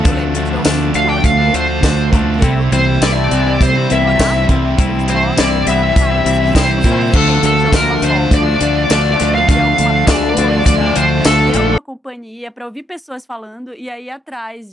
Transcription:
<<
  \new Staff \with { instrumentName = "Lead electric guitar" } { \time 4/4 \key d \minor \tempo 4 = 102 r4. f''16 g''16 f''8 c''4 r8 | r8 c''8 d''4 c''8 e''4 r8 | r8 c''8 d''8 e''4. c''4 | a'8 a'8 bes'8 c''8 d''4 d''8. f''16 |
f''4 d''4 d''8 c''8 a'4 | }
  \new Staff \with { instrumentName = "Clean electric guitar" } { \time 4/4 \key d \minor <d f a d'>8 <d f a d'>16 <f a d'>16 <d f a d'>8 <d f a d'>16 <f a d'>8 <f a d'>16 <d f a d'>16 <f a d'>16 <d f a d'>16 <f a d'>16 <d f a d'>8 | <c g c' e'>8 <c g c' e'>16 <g c' e'>16 <c g c' e'>8 <c g c' e'>16 <g c' e'>8 <g c' e'>16 <c g c' e'>16 <g c' e'>16 <c g c' e'>16 <g c' e'>16 <c g c' e'>8 | <c g c' e'>8 <c g c' e'>16 <g c' e'>16 <c g c' e'>8 <c g c' e'>16 <g c' e'>8 <g c' e'>16 <c g c' e'>16 <g c' e'>16 <c g c' e'>16 <g c' e'>16 <c g c' e'>8 | <d f a d'>8 <d f a d'>16 <f a d'>16 <d f a d'>8 <d f a d'>16 <f a d'>8 <f a d'>16 <d f a d'>8 <d f a d'>16 <f a d'>16 <d f a d'>16 <f a d'>16 |
<d f a d'>8 <d f a d'>16 <f a d'>16 <d f a d'>8 <d f a d'>16 <f a d'>8 <f a d'>16 <d f a d'>8 <d f a d'>16 <f a d'>16 <d f a d'>16 <f a d'>16 | }
  \new Staff \with { instrumentName = "Distorted electric guitar" } { \time 4/4 \key d \minor <d a f'>8 a8 a8 d'8 a8 d8 a8 f'8 | c8 e8 g8 c'8 g8 e8 g8 e'8 | c8 e8 g8 c'8 g8 e8 g8 e'8 | d8 d8 a8 f'8 d'8 d8 d'8 a8 |
d8 d8 a8 f'8 d'8 d8 d'8 a8 | }
  \new Staff \with { instrumentName = "Fingered electric bass" } { \clef bass \time 4/4 \key d \minor d,4 d,8 d,8 d,8 d,8 d,8 d,8 | c,8 c,8 c,8 c,8 c8 c,8 c,8 c,8 | c,4 c,8 c,8 c,8 c,8 c,8 bes,8 | d,8 d,8 d,8 d,8 d,8 d,8 d,8 d,8 |
d,8 d,8 d,8 d,8 d,8 d,8 d,8 bes,,8 | }
  \new DrumStaff \with { instrumentName = "Drums" } \drummode { \time 4/4 <hh bd>8 hh8 <hh sn tamb>8 hh8 <hh bd>8 hh8 <hh bd sn tamb>8 <hh bd>8 | <hh bd>8 hh8 <hh sn tamb>8 hh8 <hh bd>8 hh8 <hh bd sn tamb>8 <hh bd>8 | <hh bd>8 hh8 <hh sn tamb>8 hh8 <hh bd>8 hh8 <hh bd sn tamb>8 <hh bd>8 | <cymc bd>8 hh8 <hh bd sn tamb>8 hh8 <hh bd>8 hh8 <hh sn tamb>8 <hh sn>8 |
<hh bd>8 hh8 <hh bd sn tamb>8 hh8 <hh bd>8 hh8 <hh sn tamb>8 hh8 | }
>>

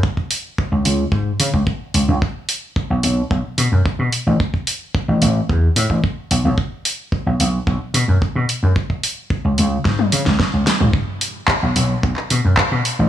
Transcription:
<<
  \new Staff \with { instrumentName = "Slap bass" } { \clef bass \time 4/4 \key cis \dorian \tempo 4 = 110 r4 r16 cis,16 cis,16 r16 gis,16 r16 cis16 cis,16 r8 cis,16 cis,16 | r4 r16 b,,16 b,,16 r16 b,,16 r16 b,16 fis,16 r16 b,16 r16 a,,16 | r4 r16 a,,16 a,,16 r16 e,16 r16 a,16 a,,16 r8 b,,16 b,,16 | r4 r16 b,,16 b,,16 r16 b,,16 r16 b,16 fis,16 r16 b,16 r16 fis,16 |
r4 r16 cis,16 cis,16 r16 gis,16 r16 cis16 cis,16 r16 cis,16 r16 cis,16 | r4 r16 b,,16 b,,16 r16 b,,16 r16 b,16 fis,16 r16 b,16 r16 a,,16 | }
  \new DrumStaff \with { instrumentName = "Drums" } \drummode { \time 4/4 bd16 bd16 hho8 bd8 hho8 bd8 hho16 bd16 bd8 hho8 | bd8 hho8 bd8 hho8 bd8 hho8 bd8 hho8 | bd16 bd16 hho8 bd8 hho8 bd8 hho16 bd16 bd8 hho8 | bd8 hho8 bd8 hho8 bd8 hho8 bd8 hho8 |
bd16 bd16 hho8 bd8 hho8 <bd sn>16 tommh16 hho16 <bd sn>16 <bd sn>8 <hho sn>16 toml16 | bd8 hho8 <hc bd>8 hho8 bd16 hc16 hho8 <hc bd>8 hho8 | }
>>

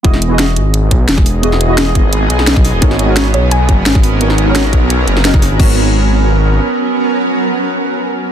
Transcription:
<<
  \new Staff \with { instrumentName = "Synth pluck" } { \time 4/4 \key gis \minor \tempo 4 = 173 r1 | r1 | r4. cis''8 gis''2~ | gis''2. r4 |
r1 | r1 | }
  \new Staff \with { instrumentName = "Synth stab" } { \time 4/4 \key gis \minor <b e' fis' gis' dis''>8. <b e' fis' gis' dis''>2.~ <b e' fis' gis' dis''>16 | <b e' fis' gis' dis''>8. <b e' fis' gis' dis''>2.~ <b e' fis' gis' dis''>16 | <b dis' fis' ais' cis''>8. <b dis' fis' ais' cis''>2.~ <b dis' fis' ais' cis''>16 | <b dis' fis' ais' cis''>8. <b dis' fis' ais' cis''>2~ <b dis' fis' ais' cis''>16 <b dis' fis' ais' dis''>4 |
<b dis' fis' ais' cis''>1~ | <b dis' fis' ais' cis''>1 | }
  \new Staff \with { instrumentName = "Ambient pad" } { \time 4/4 \key gis \minor << { <e gis' dis''>1~ | <e gis' dis''>1 | <fis cis' ais'>1~ | <fis cis' ais'>1 |
<fis b cis' ais'>1~ | <fis b cis' ais'>1 | } \\ { b1~ | b1~ | b1~ | b1 |
r1 | r1 | } >> }
  \new Staff \with { instrumentName = "Detuned saw bass" } { \clef bass \time 4/4 \key gis \minor e,,4. gis,,4 b,,8 e,,4~ | e,,4. gis,,4 b,,4~ b,,16 e,,16 | gis,,4. b,,4 fis,,8 gis,,4~ | gis,,4. b,,4 fis,,4~ fis,,16 gis,,16 |
gis,,2. r4 | r1 | }
  \new DrumStaff \with { instrumentName = "Drums" } \drummode { \time 4/4 <hh bd>16 sn16 hh8 <hh sn>8 hh8 hh8 <hh bd>8 <hh sn>16 <bd sn>16 hho8 | hh16 sn16 hh8 <hh sn>8 <hh bd>8 hh8 hh16 sn16 <hh sn>16 <bd sn>16 <hho sn>8 | <hh bd>16 sn16 hh8 <hh sn>8 hh8 hh8 <hh bd>8 <hh sn>16 <bd sn>16 hho8 | hh16 sn16 hh8 <hh sn>8 <hh bd>8 hh8 hh16 sn16 <hh sn>16 <bd sn>16 <hho sn>8 |
<cymc bd>4 r4 r4 r4 | r4 r4 r4 r4 | }
>>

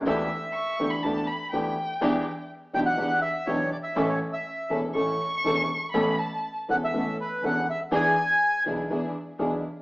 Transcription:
<<
  \new Staff \with { instrumentName = "Violin" } { \time 4/4 \key a \mixolydian \tempo 4 = 122 r4 cis'''8. b''16 a''8 b''8 g''4~ | g''4 r2. | r2 cis'''2 | b''8 a''8. r2 r8. |
r1 | }
  \new Staff \with { instrumentName = "Bandoneon" } { \time 4/4 \key a \mixolydian e''4. r2 r8 | r4. g''16 fis''8. e''8 cis''8 d''16 e''16~ | e''16 cis''8 e''4 r2 r16 | r4. fis''16 e''8. b'8 fis''8 e''8 |
gis''4. r2 r8 | }
  \new Staff \with { instrumentName = "String section" } { \time 4/4 \key a \mixolydian <b e' g'>8 r4 <b e' g'>8 <b e' g'>8 r8 <b e' g'>8 r8 | <d' e' g'>8 r4 <d' e' g'>8 <d' e' g'>8 r8 <d' e' g'>8 r8 | <cis' e' a'>8 r4 <cis' e' a'>8 <cis' e' a'>8 r8 <cis' e' a'>8 r8 | <b cis' a'>8 r4 <b cis' a'>8 <b cis' a'>8 r8 <b cis' a'>8 r8 |
<d' e' gis'>8 r4 <d' e' gis'>8 <d' e' gis'>8 r8 <d' e' gis'>8 r8 | }
  \new Staff \with { instrumentName = "Upright piano" } { \time 4/4 \key a \mixolydian <d, d e b d' g'>8 r4 <d, d e b d' g'>8 <d, d e b d' g'>8 r8 <d, d e b d' g'>8 r8 | <e, e b d' g'>8 r4 <b,, b, e b d' g'>8 <e, e b d' g'>8 r8 <b,, b, e b d' g'>8 r8 | <a,, a, e a cis' a'>8 r4 <e,, e, e a cis' a'>8 <a,, a, e a cis' a'>8 r8 <e,, e, e a cis' a'>8 r8 | <a,, a, e b cis' a'>8 r4 <e,, e, e b cis' a'>8 <a,, a, e b cis' a'>8 r8 <e,, e, e b cis' a'>8 r8 |
<e, e b d' gis'>8 r4 <b,, b, e b d' gis'>8 <e, e b d' gis'>8 r8 <b,, b, e b d' gis'>8 r8 | }
  \new Staff \with { instrumentName = "Upright bass" } { \clef bass \time 4/4 \key a \mixolydian d,8 r4 d,8 d,8 r8 d,8 r8 | e,8 r4 b,,8 e,8 r8 b,,8 r8 | a,,8 r4 e,,8 a,,8 r8 e,,8 r8 | a,,8 r4 e,,8 a,,8 r8 e,,8 r8 |
e,8 r4 b,,8 e,8 r8 b,,8 r8 | }
>>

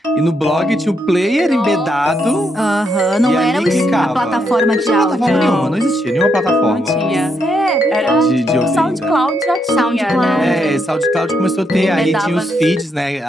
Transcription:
<<
  \new Staff \with { instrumentName = "Marimba" } { \time 3/4 \key cis \dorian \tempo 4 = 112 e''16 r8 dis''16 e''16 r4 r16 b'16 cis''16 | e''16 r8 dis''16 e''16 r4 r16 b'16 cis''16 | cis''16 r8 b'16 cis''16 r8 cis''16 r8 gis'16 ais'16 | cis''16 r8 b'16 cis''16 r8 cis''16 r8 gis'16 ais'16 |
e''16 r8 dis''16 e''16 r8 e''16 r8 b'16 cis''16 | e''16 r8 dis''16 e''16 r8 e''16 r8 b'16 cis''16 | cis''16 r8 b'16 cis''16 r8 cis''16 r8 gis'16 ais'16 | cis''16 r8 b'16 cis''16 r8 cis''16 r8 gis'16 ais'16 | }
  \new Staff \with { instrumentName = "Vibraphone" } { \time 3/4 \key cis \dorian dis'16 r8. cis'16 r8 dis'16 r16 cis''16 r8 | dis'16 r8. cis'16 r8 dis'16 r16 cis''16 r8 | dis'16 r8. cis'16 r8 dis'16 r16 b'16 r8 | dis'16 r8. cis'16 r8 dis'16 r16 b'16 r8 |
dis'16 r8. cis'16 r8 dis'16 r16 cis''16 r8 | dis'16 r8. cis'16 r8 dis'16 r16 cis''16 r8 | dis'16 r8. cis'16 ais'16 r16 dis'16 r16 b'16 r8 | dis'16 r8. cis'16 ais'16 r16 dis'16 r16 b'16 r8 | }
  \new Staff \with { instrumentName = "Grand piano" } { \clef bass \time 3/4 \key cis \dorian r8. e16 r16 dis16 r4. | r8. e16 r16 dis16 r4. | r8. fis16 r16 dis16 r4. | r8. fis16 r16 dis16 r4. |
b16 r8 e16 r16 dis16 r4. | b16 r8 e16 r16 dis16 r4. | ais16 r8 fis16 r16 dis16 r4. | ais16 r8 fis16 r16 dis16 r4. | }
>>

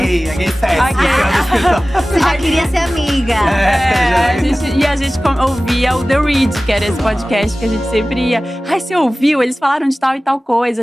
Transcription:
<<
  \new Staff \with { instrumentName = "Analog synth pad" } { \time 4/4 \key bes \minor \tempo 4 = 138 <f des' aes' f''>1~ | <f des' aes' f''>1 | <ges ees' bes' ges''>1 | <f c' bes' f''>1 |
<f des' bes' f''>1~ | <f des' bes' f''>1 | }
  \new Staff \with { instrumentName = "Analog synth bass" } { \clef bass \time 4/4 \key bes \minor r8 des,16 des,16 r8 des,16 des,16 r8 des,16 des,16 r8 des,16 des,16 | r8 des,16 des,16 r8 des,16 des,16 r8 des,16 des,16 r8 des,16 des,16 | r8 ees,16 ees,16 r8 ees,16 ees,16 r8 ees,16 ees,16 r8 ees,16 ees,16 | r8 f,16 f,16 r8 f,16 f,16 r8 f,16 f,16 r8 f,16 f,16 |
bes,,16 r8. bes,,2 r4 | r1 | }
  \new DrumStaff \with { instrumentName = "Drums" } \drummode { \time 4/4 <hh bd toml>16 hh16 hho16 hh16 <hc hh bd>16 hh16 <hc hho toml>16 hh16 <hh bd>16 <hh toml>16 hho16 hh16 <hc hh bd toml>16 hh16 hho16 hh16 | <hh bd toml>16 hh16 hho16 hh16 <hc hh bd>16 hh16 <hho toml>16 hh16 <hh bd>16 <hh toml>16 <hc hho>16 hh16 <hc hh bd>16 hh16 hho16 toml16 | <hh bd toml>16 hh16 hho16 hh16 <hc hh bd>16 hh16 <hc hho toml>16 hh16 <hh bd>16 <hh toml>16 hho16 hh16 <hc hh bd toml>16 hh16 hho16 hh16 | <hh bd toml>16 hh16 hho16 hh16 <hc hh bd>16 hh16 <hho toml>16 hh16 <hh bd>16 <hh toml>16 <hc hho>16 hh16 <hc hh bd>16 hh16 hho16 <hh toml>16 |
<bd sn>4 <cymc bd>4 r4 r4 | r4 r4 r4 r4 | }
>>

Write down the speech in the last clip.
A gay, a gay sexy, A gay. Você já queria ser amiga. É, já É, era a gente- e a gente ouvia o The Read, que era esse podcast que a gente sempre ia. Ai, você ouviu? Eles falaram de tal e tal coisa.